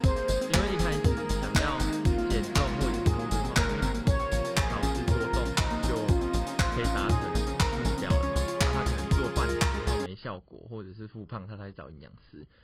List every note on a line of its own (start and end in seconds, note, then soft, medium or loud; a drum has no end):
0.00 0.23 G#1 medium
0.00 8.06 C3 medium
0.00 4.03 D#3 medium
0.00 4.03 G#3 medium
0.00 8.07 A#3 medium
0.00 0.14 C4 medium
0.00 2.03 G#4 medium
0.00 0.56 C5 loud
0.00 kick loud
0.00 closed hi-hat medium
0.00 tambourine soft
0.16 0.27 A#3 medium
0.16 closed hi-hat soft
0.16 tambourine soft
0.28 0.38 G#1 medium
0.28 0.41 G#3 medium
0.28 closed hi-hat loud
0.28 tambourine medium
0.41 0.48 C4 medium
0.41 closed hi-hat medium
0.41 tambourine soft
0.54 0.73 G#1 loud
0.54 0.60 A#3 loud
0.54 1.06 G#4 loud
0.54 kick loud
0.54 clap loud
0.54 closed hi-hat medium
0.54 tambourine soft
0.67 0.79 G#3 medium
0.67 closed hi-hat soft
0.67 tambourine soft
0.79 0.98 G#1 medium
0.79 0.90 C4 medium
0.79 closed hi-hat loud
0.79 tambourine medium
0.92 1.02 A#3 medium
0.92 closed hi-hat medium
0.92 tambourine soft
1.04 1.14 G#2 medium
1.04 1.15 C4 medium
1.04 1.56 A#4 loud
1.04 kick loud
1.04 closed hi-hat medium
1.04 tambourine soft
1.17 1.28 A#3 medium
1.17 closed hi-hat soft
1.17 tambourine soft
1.29 1.49 G#1 medium
1.29 1.42 G#3 medium
1.29 closed hi-hat loud
1.29 tambourine medium
1.42 1.49 C4 medium
1.42 closed hi-hat medium
1.42 tambourine soft
1.55 1.74 G#1 medium
1.55 1.61 A#3 loud
1.55 2.07 D#4 loud
1.55 kick loud
1.55 clap loud
1.55 closed hi-hat medium
1.55 tambourine soft
1.67 1.79 G#3 medium
1.67 closed hi-hat soft
1.67 tambourine soft
1.80 1.90 G#1 loud
1.80 1.91 C4 medium
1.80 closed hi-hat loud
1.80 tambourine medium
1.93 2.03 A#3 medium
1.93 closed hi-hat medium
1.93 tambourine soft
2.05 2.24 G#1 loud
2.05 4.05 F#3 medium
2.05 2.16 C4 medium
2.05 2.55 F4 loud
2.05 kick loud
2.05 closed hi-hat medium
2.05 tambourine soft
2.18 2.28 A#3 medium
2.18 closed hi-hat soft
2.18 tambourine soft
2.30 2.40 G#1 medium
2.30 2.42 G#3 medium
2.30 closed hi-hat medium
2.30 tambourine medium
2.43 2.49 C4 medium
2.43 closed hi-hat medium
2.43 tambourine soft
2.55 2.75 G#1 loud
2.55 2.62 A#3 loud
2.55 3.08 F4 medium
2.55 kick loud
2.55 clap loud
2.55 closed hi-hat medium
2.55 tambourine soft
2.67 2.80 G#3 medium
2.67 closed hi-hat soft
2.67 tambourine soft
2.81 3.00 G#1 medium
2.81 2.91 C4 medium
2.81 closed hi-hat loud
2.81 tambourine medium
2.93 3.04 A#3 medium
2.93 closed hi-hat medium
2.93 tambourine soft
3.06 3.16 G#2 medium
3.06 3.17 C4 medium
3.06 3.53 G#4 loud
3.06 kick loud
3.06 closed hi-hat medium
3.06 tambourine soft
3.19 3.29 A#3 medium
3.19 closed hi-hat soft
3.19 tambourine soft
3.31 3.51 G#1 medium
3.31 3.43 G#3 medium
3.31 closed hi-hat loud
3.31 tambourine medium
3.44 3.50 C4 medium
3.44 closed hi-hat medium
3.44 tambourine soft
3.56 3.76 G#1 loud
3.56 3.63 A#3 loud
3.56 3.92 A#4 loud
3.56 kick loud
3.56 clap loud
3.56 closed hi-hat medium
3.56 tambourine soft
3.69 3.81 G#3 medium
3.69 closed hi-hat soft
3.69 tambourine soft
3.82 4.01 G#1 loud
3.82 3.92 C4 medium
3.82 closed hi-hat medium
3.82 tambourine medium
3.94 4.05 A#3 medium
3.94 closed hi-hat medium
3.94 tambourine soft
4.07 4.26 A#1 medium
4.07 10.06 C#3 medium
4.07 10.06 F3 medium
4.07 4.17 C#4 medium
4.07 6.07 F4 medium
4.07 4.59 C#5 loud
4.07 kick loud
4.07 closed hi-hat medium
4.07 tambourine soft
4.19 4.30 C4 medium
4.19 closed hi-hat soft
4.19 tambourine soft
4.32 4.42 A#1 medium
4.32 4.44 A#3 medium
4.32 closed hi-hat medium
4.32 tambourine medium
4.45 4.51 C#4 medium
4.45 closed hi-hat medium
4.45 tambourine soft
4.57 4.77 A#1 loud
4.57 5.04 G#4 loud
4.57 4.68 C5 medium
4.57 kick loud
4.57 clap loud
4.57 closed hi-hat medium
4.57 tambourine soft
4.70 4.82 A#3 medium
4.70 closed hi-hat soft
4.70 tambourine soft
4.83 5.02 A#1 medium
4.83 4.93 C#4 medium
4.83 closed hi-hat medium
4.83 tambourine medium
4.95 5.06 C4 medium
4.95 closed hi-hat medium
4.95 tambourine soft
5.08 5.17 A#2 medium
5.08 5.18 C#4 medium
5.08 5.60 A#4 loud
5.08 kick loud
5.08 closed hi-hat medium
5.08 tambourine soft
5.20 5.31 C4 medium
5.20 closed hi-hat soft
5.20 tambourine soft
5.33 5.52 A#1 medium
5.33 5.45 A#3 medium
5.33 closed hi-hat medium
5.33 tambourine medium
5.45 5.52 C#4 medium
5.45 closed hi-hat medium
5.45 tambourine soft
5.58 5.77 A#1 medium
5.58 6.05 D#4 loud
5.58 5.69 C5 medium
5.58 kick loud
5.58 clap loud
5.58 closed hi-hat medium
5.58 tambourine soft
5.70 5.83 A#3 medium
5.70 closed hi-hat soft
5.70 tambourine soft
5.83 5.93 A#1 loud
5.83 5.94 C#4 medium
5.83 closed hi-hat medium
5.83 tambourine medium
5.96 6.07 C4 medium
5.96 closed hi-hat medium
5.96 tambourine soft
6.08 6.28 A#1 medium
6.08 6.19 C#4 medium
6.08 8.08 D#4 medium
6.08 6.58 F4 medium
6.08 kick loud
6.08 closed hi-hat medium
6.08 tambourine soft
6.21 6.32 C4 medium
6.21 closed hi-hat soft
6.21 tambourine soft
6.33 6.43 A#1 medium
6.33 6.46 A#3 medium
6.33 closed hi-hat medium
6.33 tambourine medium
6.46 6.53 C#4 medium
6.46 closed hi-hat medium
6.46 tambourine soft
6.59 6.78 A#1 loud
6.59 7.11 F4 loud
6.59 6.70 C5 medium
6.59 kick loud
6.59 clap loud
6.59 closed hi-hat medium
6.59 tambourine soft
6.72 6.84 A#3 medium
6.72 closed hi-hat soft
6.72 tambourine soft
6.84 7.03 A#1 medium
6.84 6.95 C#4 medium
6.84 closed hi-hat medium
6.84 tambourine medium
6.97 7.07 C4 medium
6.97 closed hi-hat medium
6.97 tambourine soft
7.09 7.19 A#2 medium
7.09 7.20 C#4 medium
7.09 7.61 G#4 medium
7.09 kick loud
7.09 closed hi-hat medium
7.09 tambourine soft
7.21 7.33 C4 medium
7.21 closed hi-hat soft
7.21 tambourine soft
7.35 7.54 A#1 medium
7.35 7.47 A#3 medium
7.35 closed hi-hat medium
7.35 tambourine medium
7.47 7.54 C#4 medium
7.47 closed hi-hat medium
7.47 tambourine soft
7.60 7.79 A#1 medium
7.60 7.95 A#4 loud
7.60 7.70 C5 medium
7.60 kick loud
7.60 clap loud
7.60 closed hi-hat medium
7.60 tambourine soft
7.72 7.85 A#3 medium
7.72 closed hi-hat soft
7.72 tambourine soft
7.85 7.95 A#1 loud
7.85 7.96 C#4 medium
7.85 closed hi-hat medium
7.85 tambourine medium
7.98 8.08 C4 medium
7.98 closed hi-hat medium
7.98 tambourine soft
8.10 8.29 C#2 medium
8.10 10.06 G#3 medium
8.10 8.21 F4 medium
8.10 10.06 F4 medium
8.10 10.06 G#4 medium
8.10 8.62 C#5 loud
8.10 kick loud
8.10 closed hi-hat medium
8.10 tambourine soft
8.23 8.33 C#4 medium
8.23 closed hi-hat soft
8.23 tambourine soft
8.36 8.45 C#2 loud
8.36 8.48 G#3 medium
8.36 closed hi-hat loud
8.36 tambourine medium
8.48 8.54 F4 medium
8.48 closed hi-hat medium
8.48 tambourine soft
8.60 8.80 C#2 loud
8.60 9.08 G#4 loud
8.60 8.71 F5 medium
8.60 kick loud
8.60 clap loud
8.60 closed hi-hat medium
8.60 tambourine soft
8.73 8.85 G#3 medium
8.73 closed hi-hat soft
8.73 tambourine soft
8.86 9.05 C#2 medium
8.86 8.96 F4 medium
8.86 closed hi-hat loud
8.86 tambourine medium
8.98 9.09 C#4 medium
8.98 closed hi-hat medium
8.98 tambourine soft
9.11 9.21 G#1 medium
9.11 9.22 F4 medium
9.11 9.22 A#4 medium
9.11 kick loud
9.11 closed hi-hat medium
9.11 tambourine soft
9.23 9.34 C#4 medium
9.23 closed hi-hat soft
9.23 tambourine soft
9.36 9.56 C#2 medium
9.36 9.48 G#3 medium
9.36 9.83 A#4 loud
9.36 closed hi-hat loud
9.36 tambourine medium
9.49 9.55 F4 medium
9.49 closed hi-hat medium
9.49 tambourine soft
9.61 9.81 C#2 medium
9.61 9.72 F5 medium
9.61 kick loud
9.61 clap loud
9.61 closed hi-hat medium
9.61 tambourine soft
9.74 9.86 G#3 medium
9.74 closed hi-hat soft
9.74 tambourine soft
9.87 9.96 C#2 loud
9.87 9.97 F4 medium
9.87 10.06 G#4 loud
9.87 closed hi-hat loud
9.87 tambourine medium
9.99 10.06 C#4 medium
9.99 closed hi-hat medium
9.99 tambourine soft